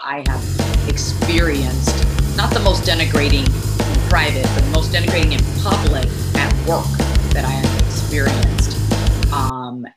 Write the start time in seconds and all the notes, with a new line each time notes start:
0.26 F#1, kick, open hi-hat
0.42 F#1, open hi-hat
0.59 F#1, snare, open hi-hat
0.74 F#1, kick, open hi-hat
0.90 F#1, kick, open hi-hat
1.06 F#1, open hi-hat
1.21 F#1, snare, open hi-hat
1.38 C#2, kick, open hi-hat
1.55 C#2, open hi-hat
1.71 C#2, open hi-hat
1.87 C#2, snare, open hi-hat
2.02 C#2, kick, open hi-hat
2.19 C#2, kick, open hi-hat
2.36 C#2, open hi-hat
2.51 G1, snare, open hi-hat
2.66 G#1, kick, open hi-hat
2.83 G#1, open hi-hat
2.99 G#1, open hi-hat
3.14 G#1, snare, open hi-hat
3.30 G#1, kick, open hi-hat
3.46 G#1, kick, open hi-hat
3.62 G#1, open hi-hat
3.79 G#1, snare, open hi-hat
3.94 G#1, kick, open hi-hat
4.11 G#1, kick, open hi-hat
4.27 G#1, open hi-hat
4.44 G#1, snare, open hi-hat
4.59 G#1, kick, open hi-hat
4.75 G#1, kick, open hi-hat
4.90 G#1, open hi-hat
5.07 F#1, snare, open hi-hat
5.23 G#1, kick, open hi-hat
5.39 F#1, kick, open hi-hat
5.55 F#1, open hi-hat
5.71 F#1, snare, open hi-hat
5.87 F#1, kick, open hi-hat
6.03 F#1, kick, open hi-hat
6.19 F#1, open hi-hat
6.34 F#1, snare, open hi-hat
6.51 C#2, kick, open hi-hat
6.67 C#2, open hi-hat
6.84 C#2, open hi-hat
6.99 C#2, snare, open hi-hat
7.15 C#2, kick, open hi-hat
7.31 C#2, kick, open hi-hat
7.46 C#2, open hi-hat
7.63 F#1, snare, open hi-hat
7.79 G#1, kick, open hi-hat
7.95 G#1, open hi-hat
8.11 G#1, open hi-hat
8.26 G#1, snare, open hi-hat
8.42 G#1, kick, open hi-hat
8.58 G#1, kick, open hi-hat
8.74 G#1, open hi-hat
8.91 G#1, snare, open hi-hat
9.06 G#1, kick, open hi-hat
9.23 G#1, kick, open hi-hat
9.39 G#1, open hi-hat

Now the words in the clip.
i have experienced not the most denigrating in private but the most denigrating in public at work that i have experienced um,